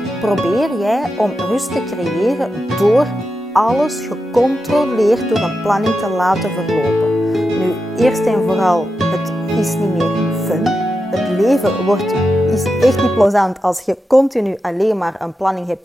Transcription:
0.04 B2 F#3 B3 C#4 F#4
0.38 C#5
0.53 B3 C#4 F#4
1.03 F#3 B3 C#4 F#4
1.39 C#5
1.69 F#3 B3 C#4 F#4 A4
2.02 F#3 B3 C#4 F#4 B4
2.52 B3 C#4 F#4
2.69 B2 F#3 B3 C#4 F#4 C#5
3.19 B3 C#4 F#4
3.68 F#3 B3 C#4 F#4
4.34 F#3 B3 C#4 F#4
4.67 F#3 B3 C#4 F#4 C#5
5.17 B3 C#4 F#4
5.34 E3 A3 C#4 G#4 E5
5.83 A3 C#4 G#4 C#5
6.33 E3 A3 C#4 G#4 B4
6.68 A4
6.83 A2 E3 A3 C#4
7.35 G#4
7.49 A2 E3 A3 C#4 G#4
7.98 E3 A3 C#4 A4
8.48 A3 C#4 G#4
8.98 E3 A3 C#4 G#4 C#5
9.48 A2 E3 A3 C#4 G#4
10.00 C#5
10.14 A2 E3 A3 C#4 G#4
10.64 F#3 A3 C#4 F#4 F#5
11.13 F#3 A3 C#4 F#4 D#5
11.63 F#3 A3 C#4 F#4 C#5
11.99 A4
12.14 F#2 C#3 F#3 A3 C#4 F#4
12.43 G#4
12.66 B4
12.80 F#2 C#3 F#3 A3 C#4 F#4 C#5
12.99 C#5

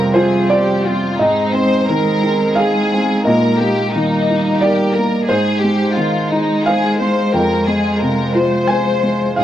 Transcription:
Already playing: F2 C3 G3 C4 F4 G#4 A#4 G5
0.14 F4 G#4 C5
0.49 G4 D5
0.85 C4 F4
1.19 G#2 G#3 D#4 G#4 D#5
1.52 C4 C5
1.87 D#3 A#4
2.23 D#4
2.55 G#4 F5
2.92 C4
3.24 A#2 A#3 A#4 D#5
3.59 A#3 G4
3.92 D#3 G3 D#4
4.30 D#4
4.61 G4 D5
4.65 A#4
4.94 A#3 A#4
5.25 G#4 C5
5.30 G#2 G#3 C5
5.59 G4
5.64 G#3
5.92 F4
5.97 D#3
6.28 D#4
6.63 G#4 F5
6.68 C5
6.98 G#3 C5
7.34 F2 F4 A#4 G5
7.68 G#3 G#4
7.99 C3 A#4
8.35 F4 C5
8.67 C5 G#5
9.03 G#3
9.36 G#2 D#3 G#3 G#4 F5

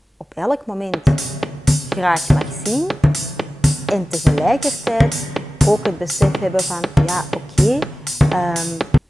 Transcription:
0.94 kick
1.07 high conga
1.18 open hi-hat
1.43 kick
1.67 open hi-hat, high conga
1.92 kick
2.16 open hi-hat
2.30 high conga
2.41 kick
2.66 open hi-hat
2.90 kick
3.04 high conga
3.15 open hi-hat
3.39 kick
3.64 open hi-hat, high conga
3.89 kick
4.13 open hi-hat
4.27 high conga
4.38 kick
4.63 open hi-hat
4.87 kick
5.00 high conga
5.12 open hi-hat
5.36 kick
5.61 open hi-hat, high conga
5.85 kick
6.10 open hi-hat
6.22 high conga
6.35 kick
6.59 open hi-hat
6.84 kick
6.97 high conga
7.09 open hi-hat
7.33 kick
7.58 open hi-hat, high conga
7.82 kick
8.07 open hi-hat
8.21 high conga
8.32 kick
8.56 open hi-hat
8.81 kick
8.94 high conga

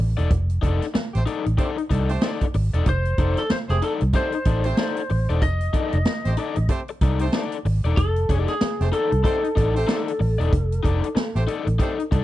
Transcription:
0.00 A1
0.17 E1 D#4 A4 D5, closed hi-hat
0.31 F1, kick, closed hi-hat
0.50 closed hi-hat
0.62 F1 D#4 A4 D5, kick, closed hi-hat
0.82 snare, closed hi-hat
0.94 muted overdriven electric guitar stroke, muted fingered electric bass stroke, snare
1.14 A1 A3 C4 G4 C5, closed hi-hat
1.26 D#4 A4 D5, closed hi-hat
1.45 A1, muted overdriven electric guitar stroke, closed hi-hat
1.57 A3 C4 D#4 G4 A4 C5 D5, kick, closed hi-hat
1.77 muted overdriven electric guitar stroke, closed hi-hat
1.90 C2 D#4 A4 D5, kick, closed hi-hat
2.08 A3 C4 G4 C5, muted overdriven electric guitar stroke, closed hi-hat
2.22 D#4 A4 D5, snare
2.41 kick, closed hi-hat
2.54 G#1, muted overdriven electric guitar stroke, open hi-hat
2.74 E1 D#4 A4 D5, closed hi-hat
2.86 F1 C5, kick, closed hi-hat
3.05 closed hi-hat
3.18 F1 D#4 A4 D5, kick, closed hi-hat
3.37 A4, snare, closed hi-hat
3.50 C5, muted overdriven electric guitar stroke, muted fingered electric bass stroke, snare
3.69 F1 A3 C4 G4 G#4 C5, snare, closed hi-hat
3.82 D#4 A4 D5, closed hi-hat
4.01 C2, muted overdriven electric guitar stroke, closed hi-hat
4.13 A3 C4 D#4 G4 A4 C5 D5, kick, closed hi-hat
4.32 muted overdriven electric guitar stroke, closed hi-hat
4.45 A1 D#4 A4 D5, kick, closed hi-hat
4.64 A3 C4 G4 C5, muted overdriven electric guitar stroke, closed hi-hat
4.77 D#4 A4 D5, snare
4.97 closed hi-hat
5.10 A1, muted overdriven electric guitar stroke, open hi-hat
5.29 E1 D#4 A4 D5, closed hi-hat
5.42 F1 D#5, kick, closed hi-hat
5.61 closed hi-hat
5.73 D#4 A4 D5, kick, closed hi-hat
5.93 F1, closed hi-hat
6.05 muted overdriven electric guitar stroke, muted fingered electric bass stroke, snare
6.25 A1 A3 C4 G4 C5, snare, closed hi-hat
6.37 D#4 A4 D5, closed hi-hat
6.56 A1, muted overdriven electric guitar stroke, closed hi-hat
6.69 A3 C4 G4 C5, muted overdriven electric guitar stroke, kick, closed hi-hat
6.88 muted overdriven electric guitar stroke, closed hi-hat
7.01 C2 D#4 A4 D5, kick, closed hi-hat
7.19 A3 C4 G4 C5, muted overdriven electric guitar stroke, closed hi-hat
7.33 D#4 A4 D5, snare
7.52 closed hi-hat
7.65 G#1, muted overdriven electric guitar stroke, open hi-hat
7.85 E1 D#4 A4 D5, closed hi-hat
7.97 F1 A4, kick, closed hi-hat
8.16 closed hi-hat
8.29 F1 D#4 A4 D5, kick, closed hi-hat
8.48 G#4, snare, closed hi-hat
8.61 muted overdriven electric guitar stroke, muted fingered electric bass stroke, snare
8.80 F1 A3 C4 G4 C5, snare, closed hi-hat
8.92 D#4 A4 D5, closed hi-hat
9.11 C2, muted overdriven electric guitar stroke, closed hi-hat
9.24 A3 C4 D#4 G4 A4 C5 D5, kick, closed hi-hat
9.43 muted overdriven electric guitar stroke, closed hi-hat
9.55 A1 D#4 A4 D5, kick, closed hi-hat
9.75 A3 C4 G4 C5, muted overdriven electric guitar stroke, closed hi-hat
9.87 D#4 A4 D5, snare
10.08 closed hi-hat
10.20 A1, muted overdriven electric guitar stroke, open hi-hat
10.38 E1 D#4 A4 D5, closed hi-hat
10.53 F1, kick, closed hi-hat
10.72 closed hi-hat
10.83 F1 D#4 A4 D5, kick, closed hi-hat
11.04 closed hi-hat
11.15 muted overdriven electric guitar stroke, muted fingered electric bass stroke, snare
11.35 A1 A3 C4 G4 C5, snare, closed hi-hat
11.47 D#4 A4 D5, closed hi-hat
11.67 A1, muted overdriven electric guitar stroke, closed hi-hat
11.79 A3 C4 D#4 G4 A4 C5 D5, kick, closed hi-hat
11.98 muted overdriven electric guitar stroke, closed hi-hat
12.11 C2 D#4 A4 D5, kick, closed hi-hat

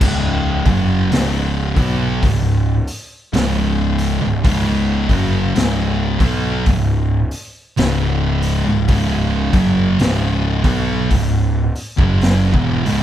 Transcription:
0.01 C#1 C#2 G#2 C#3, kick, crash
0.65 F#1 F#2 C#3 F#3, kick, open hi-hat
1.11 C#1 C#2 G#2 C#3, snare, open hi-hat
1.76 B1 B2 F#3 B3, kick, open hi-hat
2.22 C#1 C#2 G#2, kick, open hi-hat
2.87 open hi-hat
3.33 C#1 C#2 G#2 C#3, snare, open hi-hat
3.98 open hi-hat
4.21 C#1 C#2 G#2
4.44 C#1 C#2 G#2 C#3, kick, open hi-hat
5.09 F#1 F#2 C#3 F#3, kick, open hi-hat
5.55 C#1 C#2 G#2 C#3, snare, open hi-hat
6.20 B1 B2 F#3 B3, kick, open hi-hat
6.66 C#1 C#2 G#2, kick, open hi-hat
7.31 open hi-hat
7.77 C#1 C#2 G#2 C#3, snare, open hi-hat
8.42 open hi-hat
8.66 C#1 C#2 G#2
8.88 C#1 C#2 G#2 C#3, kick, open hi-hat
9.53 F#1 F#2 C#3 F#3, kick, open hi-hat
9.99 C#1 C#2 G#2 C#3, snare, open hi-hat
10.63 B1 B2 F#3 B3, kick, open hi-hat
11.11 C#1 C#2 G#2, kick, open hi-hat
11.75 open hi-hat
11.97 F#1 F#2 C#3 F#3, kick
12.21 snare, open hi-hat
12.53 E1 E2 B2, kick
12.85 C#1 C#2 G#2, open hi-hat

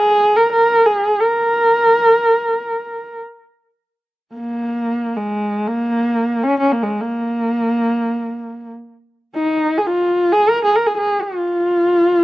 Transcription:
Already playing: G#4
0.36 A#4
0.53 A#4
0.86 G#4
1.20 A#4
4.35 A#3
5.17 G#3
5.67 A#3
6.43 C#4
6.60 C#4
6.72 A#3
6.83 G#3
7.00 A#3
9.35 D#4
9.78 G#4
9.86 F4
10.33 G#4
10.49 A#4
10.65 G#4
10.76 A#4
10.87 G#4
10.98 G#4
11.21 F4

